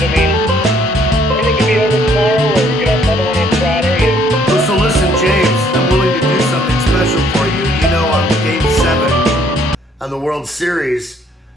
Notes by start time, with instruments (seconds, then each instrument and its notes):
0.00 fingered electric bass C#2, overdriven electric guitar A2 F#3
0.16 fingered electric bass E2, overdriven electric guitar A2 G3, clean electric guitar G4, kick, closed hi-hat
0.34 clean electric guitar A4
0.47 fingered electric bass F#2, overdriven electric guitar A2 G3, clean electric guitar C5, closed hi-hat
0.64 fingered electric bass A2, overdriven electric guitar A2 F#3, clean electric guitar E5, snare, closed hi-hat
0.95 fingered electric bass C#2, overdriven electric guitar A2 F#3, kick, snare, closed hi-hat
1.12 fingered electric bass D2, overdriven electric guitar D3 A3, kick, closed hi-hat
1.30 clean electric guitar C5
1.42 fingered electric bass D2, overdriven electric guitar D3 A3, closed hi-hat
1.47 clean electric guitar C5
1.59 fingered electric bass A2, overdriven electric guitar D3 B3, clean electric guitar A4, snare, closed hi-hat
1.90 fingered electric bass C3, overdriven electric guitar D3 B3, snare, closed hi-hat
2.07 fingered electric bass B2, overdriven electric guitar D3 C4, kick, closed hi-hat
2.38 fingered electric bass D3, overdriven electric guitar D3 C4, closed hi-hat
2.55 fingered electric bass C3, overdriven electric guitar D3 B3, snare, closed hi-hat
2.85 fingered electric bass B2, overdriven electric guitar D3 B3, kick, closed hi-hat
3.03 fingered electric bass G2, overdriven electric guitar D3 A3, kick, closed hi-hat
3.33 fingered electric bass F#2, overdriven electric guitar D3 A3, snare, closed hi-hat
3.51 fingered electric bass D2, overdriven electric guitar D3 B3, snare, closed hi-hat
3.82 fingered electric bass F#2, overdriven electric guitar D3 B3, closed hi-hat
3.99 fingered electric bass A2, overdriven electric guitar D3 C4, clean electric guitar A4, kick, closed hi-hat
4.17 clean electric guitar A4
4.30 fingered electric bass B2, overdriven electric guitar D3 C4, clean electric guitar C5, closed hi-hat
4.47 overdriven electric guitar D3 B3, fingered electric bass D3, clean electric guitar E5, snare, closed hi-hat
4.78 fingered electric bass D3, overdriven electric guitar D3 B3, kick, closed hi-hat
4.94 fingered electric bass D2, overdriven electric guitar D3 A3, upright piano F#3 A3 C4 D4 F#4, kick, closed hi-hat
5.14 clean electric guitar C5
5.25 fingered electric bass D2, overdriven electric guitar D3 A3, closed hi-hat
5.30 clean electric guitar C5
5.42 fingered electric bass A2, overdriven electric guitar D3 B3, clean electric guitar C5, snare, closed hi-hat
5.73 fingered electric bass C3, overdriven electric guitar D3 B3, upright piano F#3 A3 C4 D4 F#4, closed hi-hat
5.91 fingered electric bass B2, overdriven electric guitar D3 C4, kick, closed hi-hat
6.21 overdriven electric guitar D3 C4, fingered electric bass D3, upright piano F#3 A3 C4 D4 A4, closed hi-hat
6.39 fingered electric bass C3, overdriven electric guitar D3 B3, snare, closed hi-hat
6.69 fingered electric bass B2, overdriven electric guitar D3 B3, kick, snare, closed hi-hat
6.86 fingered electric bass A1, overdriven electric guitar A2 E3, upright piano G3 A3 C#4 E4 G4, kick, closed hi-hat
7.17 fingered electric bass C#2, overdriven electric guitar A2 E3, snare, closed hi-hat
7.33 fingered electric bass A1, overdriven electric guitar A2 F#3, snare, closed hi-hat
7.64 fingered electric bass C#2, overdriven electric guitar A2 F#3, closed hi-hat
7.81 fingered electric bass E2, overdriven electric guitar A2 G3, clean electric guitar E5, kick, closed hi-hat
8.12 fingered electric bass F#2, overdriven electric guitar A2 G3, closed hi-hat
8.16 clean electric guitar C5
8.29 overdriven electric guitar A2 F#3, fingered electric bass A2, snare, closed hi-hat
8.60 fingered electric bass D2, overdriven electric guitar A2 F#3, kick, closed hi-hat
8.64 clean electric guitar A4
8.77 fingered electric bass E1, overdriven electric guitar E2 B2, upright piano G#3 B3 D4 E4 G#4, clean electric guitar C5, kick, closed hi-hat
9.08 fingered electric bass E1, overdriven electric guitar E2 B2, clean electric guitar D5, snare, closed hi-hat
9.25 fingered electric bass B1, overdriven electric guitar E2 C#3, upright piano G#3 B3 D4 E4 B4, snare, closed hi-hat
9.56 fingered electric bass D2, overdriven electric guitar E2 C#3, snare, closed hi-hat